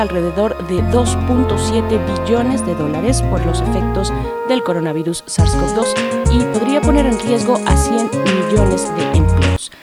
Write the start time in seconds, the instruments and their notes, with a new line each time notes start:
Already playing: fingered electric bass C#2, string quartet C#3 G#3 F4 C#5, synth texture D#5 D#6
0.77 fingered electric bass F1, string quartet C3, nylon-string guitar A3, flugelhorn F4
0.90 string quartet A3
1.06 nylon-string guitar C4, flugelhorn F#4
1.21 nylon-string guitar C4
1.35 flugelhorn A4
1.50 nylon-string guitar C3
1.64 nylon-string guitar A3
1.82 string quartet C5
1.93 nylon-string guitar C4, flugelhorn C5
2.07 nylon-string guitar C4
2.36 nylon-string guitar C3
2.51 nylon-string guitar A3
2.80 nylon-string guitar C4
2.94 nylon-string guitar C4
3.08 fingered electric bass A#1, flugelhorn F4
3.23 nylon-string guitar C3
3.37 nylon-string guitar F3, flugelhorn F#4
3.55 string quartet A#3
3.66 nylon-string guitar A#3, flugelhorn G#4
3.80 nylon-string guitar A#3
4.09 nylon-string guitar C3
4.24 flugelhorn A#4
5.39 fingered electric bass F#1, flugelhorn G#4, synth texture D#5 D#6, kick, open hi-hat, crash, shaker
5.53 nylon-string guitar C#3, open hi-hat, shaker
5.68 nylon-string guitar G#3, shaker
5.80 string quartet F#4, flugelhorn C5, open hi-hat
5.96 nylon-string guitar A#3, clap, open hi-hat, shaker
6.11 nylon-string guitar A#3, string quartet G#4, open hi-hat, shaker
6.26 fingered electric bass C#2, flugelhorn A#4, shaker
6.40 nylon-string guitar C#3, open hi-hat, shaker
6.54 nylon-string guitar G#3, flugelhorn G#4, open hi-hat, shaker
6.69 open hi-hat, shaker
6.83 nylon-string guitar A#3, flugelhorn A#4, kick, shaker
6.97 nylon-string guitar A#3, open hi-hat, shaker
7.12 open hi-hat, shaker
7.17 open hi-hat
7.22 open hi-hat
7.26 nylon-string guitar C#3, shaker
7.36 nylon-string guitar G#3, open hi-hat
7.41 shaker
7.46 open hi-hat
7.55 open hi-hat, shaker
7.59 open hi-hat
7.62 open hi-hat
7.66 fingered electric bass C#2, nylon-string guitar C#4, flugelhorn G#4, open hi-hat
7.70 open hi-hat, shaker
7.73 open hi-hat
7.77 string quartet G#3, open hi-hat
7.81 nylon-string guitar C#4, open hi-hat
7.84 open hi-hat, shaker
7.99 shaker
8.13 nylon-string guitar C#3, flugelhorn C5, open hi-hat, shaker
8.27 nylon-string guitar G#3, clap, open hi-hat, shaker
8.40 string quartet F4, open hi-hat, shaker
8.46 open hi-hat
8.51 open hi-hat
8.56 fingered electric bass G#1, nylon-string guitar C#4, flugelhorn A#4, open hi-hat, shaker
8.61 open hi-hat
8.66 open hi-hat
8.70 nylon-string guitar C#4, open hi-hat, shaker
8.85 flugelhorn G#4, open hi-hat, shaker
8.99 nylon-string guitar C#3, clap, open hi-hat, shaker
9.14 fingered electric bass F2, nylon-string guitar G#3, flugelhorn A#4, kick, shaker
9.28 open hi-hat, shaker
9.43 nylon-string guitar C#4, clap, open hi-hat, shaker
9.47 shaker
9.50 shaker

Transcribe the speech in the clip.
alrededor de 2.7 billones de dólares por los efectos del coronavirus SARS-CoV-2 y podría poner en riesgo a 100 millones de empleos.